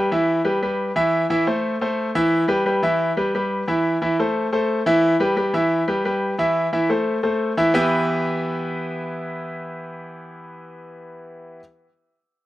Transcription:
0.12 0.39 E3 medium
0.12 0.39 E4 medium
0.12 0.39 E5 medium
0.45 0.59 G3 medium
0.45 0.59 G4 medium
0.45 0.59 B4 medium
0.62 0.90 G3 medium
0.62 0.90 G4 medium
0.62 0.90 B4 medium
0.96 1.24 E3 medium
0.96 1.24 E4 medium
0.96 1.24 E5 loud
1.30 1.44 E3 medium
1.30 1.44 E4 medium
1.30 1.44 E5 medium
1.47 1.75 A3 medium
1.47 1.75 A4 medium
1.47 1.75 C5 medium
1.81 2.09 A3 medium
1.81 2.09 A4 medium
1.81 2.09 C5 medium
2.15 2.43 E3 loud
2.15 2.43 E4 medium
2.15 2.43 E5 loud
2.48 2.62 G3 medium
2.48 2.62 G4 medium
2.48 2.62 B4 medium
2.66 2.79 G3 medium
2.66 2.80 G4 medium
2.66 2.80 B4 medium
2.83 3.10 E3 medium
2.83 3.11 E4 medium
2.83 3.11 E5 medium
3.17 3.31 G3 medium
3.17 3.31 G4 medium
3.17 3.31 B4 medium
3.35 3.62 G3 medium
3.35 3.62 G4 medium
3.35 3.62 B4 medium
3.68 3.95 E3 medium
3.68 3.95 E4 medium
3.68 3.96 E5 medium
4.02 4.15 E3 medium
4.02 4.16 E4 medium
4.02 4.16 E5 medium
4.19 4.47 A3 medium
4.19 4.47 A4 medium
4.19 4.47 C5 medium
4.52 4.80 A3 medium
4.52 4.80 A4 medium
4.52 4.80 C5 medium
4.86 5.14 E3 loud
4.86 5.14 E4 loud
4.86 5.14 E5 medium
5.20 5.34 G3 medium
5.20 5.34 G4 medium
5.20 5.34 B4 medium
5.36 5.51 G3 medium
5.36 5.51 G4 medium
5.36 5.51 B4 medium
5.54 5.81 E3 medium
5.54 5.82 E4 medium
5.54 5.82 E5 medium
5.88 6.02 G3 medium
5.88 6.02 G4 medium
5.88 6.02 B4 medium
6.05 6.33 G3 medium
6.05 6.33 G4 medium
6.05 6.33 B4 medium
6.38 6.66 E3 medium
6.38 6.67 E4 medium
6.38 6.67 E5 loud
6.73 6.87 E3 medium
6.73 6.87 E4 medium
6.73 6.87 E5 medium
6.89 7.17 A3 medium
6.89 7.18 A4 medium
6.89 7.18 C5 medium
7.23 7.51 A3 medium
7.23 7.51 A4 medium
7.23 7.51 C5 medium
7.57 7.71 E3 loud
7.57 7.72 E4 medium
7.57 7.72 E5 loud
7.74 11.59 E3 loud
7.74 11.59 B3 medium
7.74 11.60 E4 medium
7.74 11.60 G4 medium
7.74 11.60 B4 medium
7.74 11.60 E5 loud

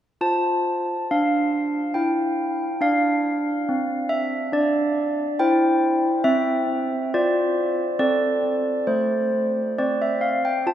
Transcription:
0.21 0.91 F4 soft
0.21 2.78 C5 soft
0.21 1.05 A5 medium
1.11 1.79 D4 soft
1.11 1.93 F5 medium
1.94 2.65 E4 soft
1.94 2.78 G5 medium
2.81 3.50 D4 soft
2.81 4.52 D5 soft
2.81 4.06 F5 medium
3.69 4.37 C4 soft
4.09 4.51 E5 medium
4.52 5.22 D4 soft
4.52 5.37 D5 medium
5.39 6.09 E4 medium
5.39 7.09 C5 soft
5.39 6.22 G5 medium
6.24 6.94 C4 medium
6.24 7.08 E5 medium
7.14 7.84 F4 medium
7.14 7.97 C5 soft
7.14 7.98 D5 medium
7.99 8.71 C4 medium
7.99 9.74 A4 soft
7.99 8.85 D5 medium
8.87 9.59 A3 soft
8.87 9.73 C5 medium
9.78 10.49 C4 soft
9.78 10.63 C5 soft
9.78 10.01 D5 medium
10.02 10.23 E5 medium
10.21 10.44 F5 medium
10.45 10.67 G5 medium
10.66 10.74 F4 medium
10.66 10.74 C5 soft
10.66 10.74 A5 medium

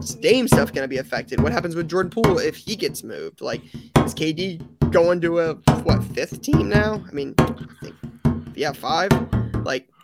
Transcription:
0.09 high conga soft
0.31 high conga soft
0.52 high conga medium
0.74 high conga soft
0.95 high conga soft
1.17 high conga soft
1.38 high conga medium
1.60 high conga soft
1.81 high conga soft
2.03 high conga soft
2.24 high conga medium
2.46 high conga soft
2.67 high conga soft
2.89 high conga soft
3.53 high conga soft
3.74 high conga soft
3.96 high conga loud
4.18 high conga soft
4.39 high conga soft
4.60 high conga soft
4.82 high conga medium
5.03 high conga soft
5.25 high conga soft
5.46 high conga soft
5.68 high conga medium
5.89 high conga soft
5.89 low conga medium
6.10 high conga soft
6.32 high conga soft
6.53 high conga medium
6.74 high conga medium
6.96 high conga soft
7.17 high conga soft
7.38 high conga medium
7.60 high conga soft
7.82 high conga soft
8.03 high conga soft
8.25 high conga medium
8.47 high conga soft
8.68 high conga soft
8.89 high conga soft
9.11 high conga medium
9.33 high conga soft
9.33 low conga medium
9.54 high conga soft
9.54 low conga medium

